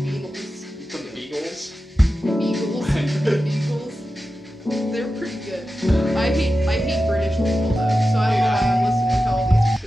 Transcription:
Already playing: C#3 F#3 A3 C#4 E4 F#4
1.99 E3
2.23 F#3 A3 C#4
2.27 D4 E4
2.88 D3
4.65 A3 B3 C#4
5.82 F#3 A3
5.87 D2 C#4 D4
5.93 E4 C#5
6.79 D#2 D#5
6.85 E5
7.38 A3 C#4 B4
7.70 A2
7.76 F#5
8.38 F#5
8.61 A#2
9.51 A2
9.58 G5

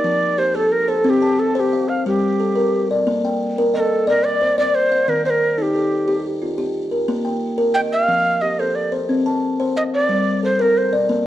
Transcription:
Already playing: D#4 D5
0.04 F3
0.38 G4 C5
0.55 A4
0.72 A#4
0.88 A4 C5
1.04 C4 A4
1.09 G4
1.22 A5
1.39 A4
1.55 A4 C5
1.60 G4
1.73 F5
1.88 F5
2.06 G3 G4
2.40 A4
2.55 A#4
2.91 D5
3.07 A#3
3.25 G5
3.58 A#4
3.74 A#4 D#5
3.80 A4
4.07 A#4 D5
4.25 D5
4.42 C5
4.58 D5
4.75 C5
4.92 F5
5.08 D#3 A#4
5.25 C5
5.30 A#4
5.58 D#4 A4
5.62 G4
5.75 A4
6.08 G4
6.42 F4
6.58 G4
6.91 A#4
7.08 A#3
7.25 G5
7.58 A#4
7.74 D#5 G5
7.93 F5
8.08 F3
8.41 G4 D#5
8.59 A4 C5
8.75 D5
8.92 C5
9.09 C4
9.26 A5
9.60 C5
9.76 D#5 F5
9.94 D5
10.09 G3
10.43 A4 C5
10.59 A#4
10.77 C5
10.93 D5
11.09 A#3

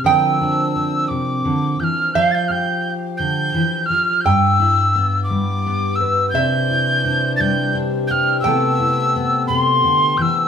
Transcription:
0.04 D3 F3 C4 D4 A#4 G5 E6
0.41 D4
0.76 C4
1.08 C3 D6
1.45 D3
1.80 E3 G6
1.84 F6
2.14 F3 F5 G6
2.31 G6 A6
2.48 G4 F6 G6
3.17 D3 G6
3.51 E3 E5
3.86 F6
3.90 F3
4.21 E6 G6
4.25 G2 G5
4.60 E4
4.95 B3
5.24 D6
5.30 G3
5.66 B3
5.95 E6
6.01 B4
6.30 G6
6.34 C3 E3 D4 C5 E5
6.70 E4
7.05 D4
7.36 G3 A6
7.41 G6
7.75 D4
8.07 G4 F6 G6
8.40 E6
8.44 C3 A3 B3 E4 A4 G5
8.80 E4
9.16 B3
9.47 C3 B5
9.58 C6
9.84 D3
10.17 E3 G6
10.22 E6

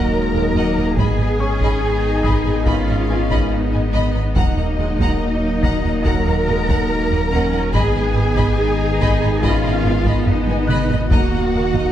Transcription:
Already playing: D#1 D#3 F#3 A#3 D#4 A#4 D#5 F#5 A#5 G#6
0.12 G#3
0.34 D#2 A#4 D#5
0.54 D#2 A#3 D#5 F#5
0.76 D#2 D#5 F#5
0.97 G#1 D#3 G#3 B3 D#4 G#4 D#5 G#5 B5, taiko
1.19 G#1 D#5 B5
1.40 G#1 C#4 B4 C#5 G#5 C#6
1.61 G#1 D#5 B5, taiko
1.83 D#4
2.23 G#1 D#5 B5 D#6, taiko
2.46 G#1 D#5 B5
2.66 G#1 C#4 F4 D#5 F5 B5, taiko
2.88 G#1 D#5 B5
3.09 G#1 B4 G#5
3.30 G#1 D#5 B5, taiko
3.51 B3 D#4 D#5
3.73 G#1 B4 G#5
3.93 G#1 D#5 B5
4.15 G#1 D#5 B5
4.34 D#1 D#2 D#3 F#3 A#3 D#4 D#5 F#5 A#5, taiko
4.56 D#2 F#5 A#5
4.78 D#2 G#3 D#5 F#5
4.99 D#2 F#5 A#5, taiko
5.20 A#3
5.63 D#2 F#5 A#5 A#6, taiko
5.84 D#2 F#5 A#5
6.04 D#2 F#3 A#4 F#5 A#5, taiko
6.26 D#2 F#5 A#5
6.47 D#2 G#3 D#5 F#5
6.69 D#2 F#5 A#5, taiko
6.90 A#3
7.11 D#2 D#5 F#5
7.31 D#2 C#4 F#5 A#5
7.52 D#2 F#5 A#5
7.73 G#1 D#3 G#3 B3 D#4 G#4 D#5 G#5 B5, taiko
7.94 G#1 D#5 B5
8.15 G#1 B4 G#5
8.36 G#1 D#5 B5, taiko
8.60 D#4
9.00 G#1 D#5 B5, taiko
9.21 G#1 D#5 B5
9.42 G#1 C#4 F4 D#5 F5 B5, taiko
9.64 G#1 D#5 B5
9.85 G#1 B3 B4 G#5
10.06 G#1 D#5 B5, taiko
10.27 D#4 D#5, taiko low-mid
10.48 G#1 B4 G#5, taiko high
10.67 G#1 D#5 B5 F#6, taiko mid
10.90 G#1 D#5 B5, taiko low
11.10 D#1 D#2 D#3 A#3 D#4 F#4 D#5 F#5 A#5, taiko
11.32 D#2 D#5 A#5
11.52 D#2 A#4 F#5
11.74 D#2 D#5 A#5, taiko

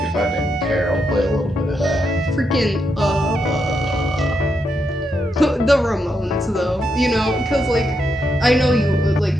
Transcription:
Already playing: E2 A5
0.14 D4 F#4 A4 B4 F#5
0.38 D2 D4 F#4 A4 D5
0.61 A1 C#4 E4 A4 C#5 D#5
0.85 C#4 E4 A4 B4
0.97 A1
1.08 C#2 C#4 E4 A4 C#5
1.13 C#5
1.32 C#4 E4 A4 C#5
1.45 A1
1.56 A1 C#4 E4 A4 C#5
1.68 B1
1.80 C#4 E4 A4 C#5 D#5
1.92 C#2
2.03 C#4 E4 A4 C#5 E5
2.16 E2
2.27 A2 C#4 E4 A4 B4
2.50 A1 C#4 E4 A4 C#5
2.75 C#4 E4 A4 C#5
2.87 A1
2.98 C#2 C#4 E4 A4 E5 A5
3.22 C#4 E4 A4 E5
3.34 A1 F#5
3.45 A1 C#4 E4 A4 B4
3.69 B1 C#4 E4 A4 B4
3.93 C2 C#4 E4 A4 B4
4.17 C#2 C#4 E4 A4 B4 E5
4.40 D2 E4 F#4 A4 D5
4.65 E4 F#4 A4 D5
4.76 D2
4.89 E4 F#4 A4 D5
5.01 muted fingered electric bass stroke
5.12 F#2 E4 F#4 A4 D5
5.36 D2 E4 F#4 A4 D5
5.60 D2 E4 F#4 A4 E5
5.83 G1 C#5 A5
6.07 G#1 E5
6.30 A1 E4 G4 A4 C#5
6.55 E4 G4 A4 C#5
6.67 A1
6.78 C#2 E4 G4 A4 E5 A5
7.02 E4 G4 A4 B4
7.14 A1 F#5
7.26 A1 E4 G4 A4 E5
7.50 B1 E4 G4 A4 E5
7.74 C2 E4 G4 A4 E5
7.97 C#2 E4 G4 A4 B4 E5
8.22 D2 D4 F#4 A4 D5
8.45 D4 F#4 A4 D5
8.57 D2
8.69 F#2 D4 F#4 A4 D5
8.93 D4 F#4 A4 D5
9.04 D2
9.16 D2 D4 F#4 A4 D5

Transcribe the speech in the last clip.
If I Didn't Care. I'll play a little bit of that. Freaking uh the, the Ramones though, you know, because like I know you like